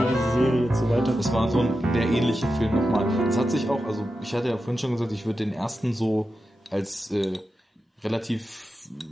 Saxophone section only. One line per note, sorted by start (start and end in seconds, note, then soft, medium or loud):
0.02 0.12 G3 medium
0.02 0.12 C4 medium
0.02 0.12 E4 medium
0.02 0.12 B4 medium
0.14 0.54 A3 medium
0.14 0.54 E4 medium
0.14 0.54 F#4 medium
0.14 0.54 C5 medium